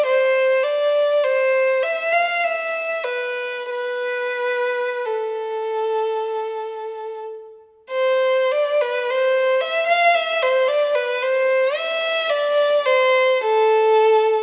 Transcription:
0.06 0.63 C5 medium
0.63 1.23 D5 medium
1.24 1.83 C5 medium
1.83 2.13 E5 medium
2.12 2.42 F5 medium
2.44 3.04 E5 soft
3.04 3.69 B4 soft
3.70 5.03 B4 medium
5.06 7.17 A4 soft
7.91 8.48 C5 medium
8.51 8.81 D5 medium
8.81 9.09 B4 medium
9.10 9.63 C5 medium
9.61 9.88 E5 medium
9.87 10.13 F5 medium
10.15 10.42 E5 medium
10.42 10.69 C5 medium
10.68 10.96 D5 medium
10.95 11.22 B4 medium
11.22 11.76 C5 medium
11.76 12.31 E5 medium
12.30 12.85 D5 medium
12.86 13.42 C5 medium
13.41 14.43 A4 medium

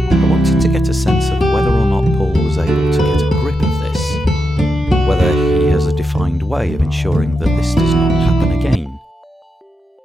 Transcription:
0.00 0.11 F#4 medium
0.10 0.56 C2 medium
0.10 0.60 C3 medium
0.10 0.60 E3 medium
0.10 0.60 G3 medium
0.10 0.60 C4 medium
0.10 1.09 E4 medium
0.10 0.61 E4 medium
0.59 1.66 C2 medium
0.59 0.85 C3 soft
0.64 0.86 E3 soft
1.07 1.33 C3 medium
1.07 1.34 E3 medium
1.07 1.40 F#4 medium
1.41 2.35 G4 medium
1.57 1.81 C3 soft
1.57 1.83 E3 soft
1.69 2.29 C2 medium
2.03 2.28 C3 medium
2.03 2.30 E3 medium
2.34 3.11 D2 medium
2.34 2.60 D3 soft
2.34 2.94 A4 medium
2.38 2.62 A3 medium
2.66 3.13 D3 medium
2.66 3.16 A3 medium
2.66 3.16 D4 medium
2.66 3.16 F#4 medium
2.99 3.31 B4 medium
3.14 4.21 D2 medium
3.14 3.40 D3 soft
3.14 3.41 A3 soft
3.31 3.61 A4 medium
3.60 3.87 D3 medium
3.60 3.88 A3 medium
3.60 3.94 A4 medium
3.95 4.27 B4 medium
4.10 4.35 D3 soft
4.10 4.37 A3 soft
4.24 4.84 D2 medium
4.24 4.56 A4 medium
4.57 4.83 D3 medium
4.57 4.84 A3 medium
4.57 4.91 D4 medium
4.87 5.18 C2 medium
4.87 5.14 D3 soft
4.87 5.16 A3 medium
4.91 5.82 F#4 medium
5.19 5.66 D2 loud
5.19 5.69 D3 medium
5.19 5.70 A3 medium
5.19 5.70 D4 medium
5.19 5.70 F#4 medium
5.69 6.76 D2 medium
5.69 5.95 D3 medium
5.73 5.97 A3 soft
6.15 6.42 D3 medium
6.15 6.44 A3 medium
6.66 6.91 D3 soft
6.66 6.92 A3 medium
6.79 7.40 D2 medium
7.12 7.38 D3 medium
7.12 7.40 A3 medium
7.43 8.22 B1 medium
7.43 7.70 B2 medium
7.43 7.72 E3 medium
7.43 7.75 D4 medium
7.76 8.24 B2 medium
7.76 8.26 E3 medium
7.76 8.26 B3 medium
7.76 8.09 E4 medium
7.76 8.27 E4 medium
7.76 8.27 F#4 medium
8.10 8.42 E4 medium
8.25 8.75 B1 medium
8.25 8.50 B2 soft
8.25 8.52 E3 soft
8.41 8.72 D4 medium
8.72 8.75 B2 medium

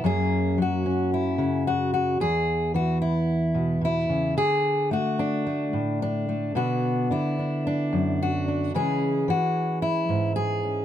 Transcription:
0.04 2.17 F#2 medium
0.04 0.57 F#3 soft
0.04 2.17 A#3 soft
0.04 0.85 C#4 soft
0.04 0.59 G#4 medium
0.58 2.17 F#3 medium
0.62 1.13 F#4 medium
0.86 2.17 C#4 soft
1.14 1.67 E4 medium
1.38 2.17 C#3 medium
1.67 1.92 F#4 medium
1.94 2.21 F#4 medium
2.20 4.37 E2 medium
2.20 2.75 G#4 loud
2.74 4.34 E3 medium
2.74 3.01 F#4 medium
3.02 3.83 E4 medium
3.54 3.80 B2 medium
3.81 4.09 B2 medium
3.81 4.37 E4 medium
4.09 4.37 C#3 medium
4.37 6.55 D3 medium
4.37 4.92 G#4 medium
4.91 5.45 A3 medium
4.91 5.75 F#4 medium
5.19 6.01 D4 medium
5.47 6.28 A3 soft
5.73 6.55 A2 medium
6.02 6.56 D4 medium
6.29 6.53 A3 soft
6.55 7.11 B2 medium
6.55 7.10 D3 soft
6.55 8.71 B3 soft
6.55 7.38 D4 soft
6.55 7.11 F#4 medium
7.11 8.74 D3 medium
7.11 8.21 E4 medium
7.39 7.66 D4 soft
7.67 8.47 D4 medium
7.93 8.71 F#2 medium
8.22 8.75 F#4 medium
8.48 8.72 D4 soft
8.74 9.29 C#3 medium
8.74 9.27 E3 soft
8.74 10.85 G#3 soft
8.74 10.62 C#4 soft
8.74 9.29 G#4 medium
9.28 10.85 E3 medium
9.28 9.82 F#4 medium
9.82 10.35 E4 medium
10.09 10.85 G#2 medium
10.36 10.85 G#4 medium
10.63 10.85 C#4 soft

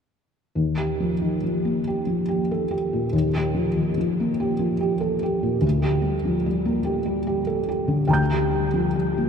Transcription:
0.55 3.09 D#2 soft
0.77 1.12 G4 soft
1.00 1.35 F3 soft
1.21 1.43 D#3 soft
1.44 1.78 F3 soft
1.65 1.99 A#3 soft
1.87 2.21 G4 soft
2.07 2.41 F3 soft
2.28 2.62 G4 soft
2.51 2.72 A4 soft
2.71 3.04 G4 soft
2.93 3.26 A#2 soft
3.13 5.59 D#2 soft
3.34 3.68 G4 soft
3.54 3.88 F3 soft
3.76 3.97 D#3 soft
3.98 4.31 F3 soft
4.20 4.52 A#3 soft
4.40 4.73 G4 soft
4.59 4.93 F3 soft
4.81 5.14 G4 soft
5.01 5.22 A4 soft
5.23 5.56 G4 soft
5.43 5.64 A#2 soft
5.61 8.04 D2 soft
5.82 6.16 G4 soft
6.02 6.36 G3 soft
6.25 6.46 F3 soft
6.46 6.78 G3 soft
6.65 6.98 A#3 soft
6.84 7.18 G4 soft
7.06 7.38 G3 soft
7.27 7.59 G4 soft
7.47 7.67 A4 soft
7.69 8.01 G4 soft
7.88 8.22 D3 soft
8.08 9.28 D2 soft
8.08 9.28 G5 soft
8.08 9.28 A#5 soft
8.13 9.28 G6 soft
8.31 8.65 G4 soft
8.51 8.87 G3 soft
8.74 8.96 F3 soft
8.96 9.28 G3 soft
9.18 9.28 A#3 soft

